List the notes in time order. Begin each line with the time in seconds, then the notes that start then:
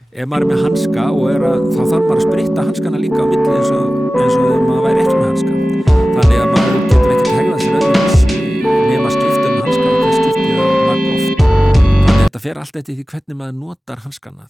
0.34 E3 F#3 A3 C#4 F#4 A4 A5
0.70 E3 G#3 A3 C#4 F#4 C#5 C#6
1.41 B4 B5
1.75 A4 A5
2.06 E3 G#3 A3 C#4 F#4
2.28 C#5 C#6
2.75 E3 G#3 A3 C#4 F#4
3.09 D3 A3 B3 C#4 F#4 A4 A5
3.47 C#5 C#6
4.13 E3 A3 B3 C4 G4 B4 B5
4.50 A4 A5
4.83 E3 G3 A3 C4 G4
5.06 C5 C6
5.85 E3 F#3 A3 C#4 F#4 A4 A5, kick, closed hi-hat
6.22 E3 G#3 A3 C#4 F#4 C#5 C#6, kick, closed hi-hat
6.56 snare, closed hi-hat
6.90 B4 B5, kick, closed hi-hat
7.25 A4 A5, closed hi-hat
7.58 E3 G#3 A3 C#4 F#4, closed hi-hat
7.81 C#5 C#6, closed hi-hat
7.94 snare, closed hi-hat
8.14 kick
8.27 E3 G#3 A3 C#4 F#4, closed hi-hat
8.61 D3 A3 B3 C#4 F#4 A4
8.65 A5
8.98 C#5 C#6
9.65 E3 A3 B3 C4 G4 B4 B5
10.01 A4 A5
10.35 E3 G3 A3 C4 G4
10.57 C5 C6
11.37 F#1 E3 F#3 A3 C#4 F#4 A4 A5, kick, closed hi-hat
11.74 E3 G#3 A3 C#4 F#4 C#5 C#6, kick, closed hi-hat
12.08 snare, closed hi-hat